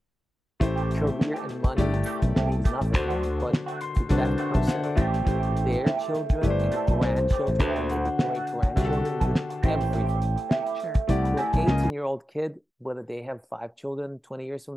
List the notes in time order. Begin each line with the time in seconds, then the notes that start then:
0.60 A1 A3 E4 G4 C5, muted clean electric guitar stroke, kick, closed hi-hat
0.76 A3 C4 G4, closed hi-hat
0.90 muted clean electric guitar stroke, closed hi-hat
1.05 muted clean electric guitar stroke, closed hi-hat
1.19 muted clean electric guitar stroke, snare
1.34 A3 C4 G4, closed hi-hat
1.47 muted clean electric guitar stroke, snare, closed hi-hat
1.64 muted clean electric guitar stroke, kick, closed hi-hat
1.77 G1 A3 E4 G4 D5, muted clean electric guitar stroke, kick, closed hi-hat
1.93 muted clean electric guitar stroke, closed hi-hat
2.05 A3 C4 G4, closed hi-hat
2.21 B1, muted clean electric guitar stroke, kick, closed hi-hat
2.35 C2 A3 C4 G4, snare
2.50 muted clean electric guitar stroke, closed hi-hat
2.64 A3 C4 G4, kick, closed hi-hat
2.80 A1, muted clean electric guitar stroke, closed hi-hat
2.92 D2 D3 D4 F#4 C5, muted clean electric guitar stroke, kick, closed hi-hat
3.08 A3 C4 F#4, closed hi-hat
3.22 muted clean electric guitar stroke, closed hi-hat
3.38 muted clean electric guitar stroke, closed hi-hat
3.51 muted clean electric guitar stroke, snare
3.66 A3 C4 F#4, closed hi-hat
3.80 C6, muted clean electric guitar stroke, closed hi-hat
3.96 muted clean electric guitar stroke, kick, closed hi-hat
4.09 C2 D3 D4 F#4 B4 A5, muted clean electric guitar stroke, kick, closed hi-hat
4.18 C5
4.24 muted clean electric guitar stroke, closed hi-hat
4.38 A3 C4 F#4 F#5 C6, closed hi-hat
4.54 B1 E5 A5, muted clean electric guitar stroke, kick, closed hi-hat
4.67 C5 F#5, muted clean electric guitar stroke, snare
4.84 A4 D5, muted clean electric guitar stroke, closed hi-hat
4.96 A1 A3 C4 E4 G4 C5 E5, kick, closed hi-hat
5.01 G5
5.13 muted clean electric guitar stroke, snare, closed hi-hat
5.24 A1 A3 C4 E4 G4 C5, kick, closed hi-hat
5.43 closed hi-hat
5.57 closed hi-hat
5.71 muted clean electric guitar stroke, closed hi-hat
5.85 A3 C4 G4, snare
5.89 E5
6.02 closed hi-hat
6.14 muted clean electric guitar stroke, snare, closed hi-hat
6.29 muted clean electric guitar stroke, kick, closed hi-hat
6.41 G1 A3 E4 G4 B4, muted clean electric guitar stroke, kick, closed hi-hat
6.46 C5 D5
6.59 muted clean electric guitar stroke, closed hi-hat
6.72 A3 C4 A4, closed hi-hat
6.87 B1 A3 C4 A4, kick, closed hi-hat
7.01 C2 C5, muted clean electric guitar stroke, snare
7.16 muted clean electric guitar stroke, closed hi-hat
7.30 A3 C4 G4, kick, closed hi-hat
7.46 A1, muted clean electric guitar stroke, closed hi-hat
7.59 D2 D3 A3 C4 D4 F#4 B4, kick, closed hi-hat
7.68 C5
7.76 closed hi-hat
7.89 F#5, closed hi-hat
8.04 muted clean electric guitar stroke, closed hi-hat
8.18 A3 C4 F#4, snare
8.35 closed hi-hat
8.47 muted clean electric guitar stroke, closed hi-hat
8.63 muted clean electric guitar stroke, kick, closed hi-hat
8.76 C2 D3 A3 C4 D4 F#4 G4, kick, closed hi-hat
8.85 A4
8.93 closed hi-hat
9.05 muted clean electric guitar stroke, closed hi-hat
9.20 B1 A3 C4 A4, kick, closed hi-hat
9.34 muted clean electric guitar stroke, snare
9.50 muted clean electric guitar stroke, closed hi-hat
9.63 A1 A3 C4 E4 G4 C5 G5, kick, closed hi-hat
9.78 muted clean electric guitar stroke, snare, closed hi-hat
9.91 C4 E4 G4, closed hi-hat
10.09 closed hi-hat
10.22 closed hi-hat
10.36 muted clean electric guitar stroke, closed hi-hat
10.49 C4 E4 G4 E5, snare
10.67 closed hi-hat
10.80 muted clean electric guitar stroke, closed hi-hat
10.94 muted clean electric guitar stroke, kick, closed hi-hat
11.07 C2 A3 E4 G4 D5 F#5, muted clean electric guitar stroke, kick, closed hi-hat
11.23 muted clean electric guitar stroke, closed hi-hat
11.37 C4 E4 A4 G#5, closed hi-hat
11.53 B1 C4 E4 A4, kick, closed hi-hat
11.66 C#2 C#3 A#3 F4 D#5, muted clean electric guitar stroke, snare
11.83 muted clean electric guitar stroke, closed hi-hat